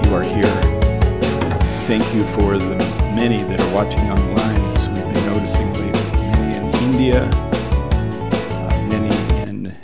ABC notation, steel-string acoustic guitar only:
X:1
M:4/4
L:1/8
Q:1/4=152
K:A
V:1 name="Steel-string acoustic guitar"
[F,,C,F,A,CG] [F,A,CG] [F,,C,F,A,CG] [F,A,CG] [F,A,CG] [F,A,CG] [F,,C,F,A,CG] [F,A,CG] | [A,,E,F,A,CF] [F,A,CF] [F,A,CF] [F,A,CF] [A,,E,F,A,CF] [F,A,CF] [F,A,CF] [A,^DF] | [B,,F,A,^DF] [A,DF] [F,A,DF] [A,DF] [B,,F,A,DF] [A,DF] [F,A,DF] [A,DF] | [F,,C,E,A,CF] [E,A,CF] [E,A,CF] [E,A,CF] [F,,C,E,A,CF] [E,A,CF] [E,A,CF] [E,A,CF] |
[D,F,A,CF] [A,CF] [F,A,CF] [A,CF] [D,F,A,CF] [A,CF] [F,A,CF] [A,CF] | [A,,E,F,A,CF] [F,A,CF] [F,A,CF] [F,A,CF] [A,,E,F,A,CF] [F,A,CF] [F,A,CF] [A,^DF] |]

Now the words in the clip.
you are here. I thank you for the many that are watching online, as we've been noticing lately. Many in India, uh, many in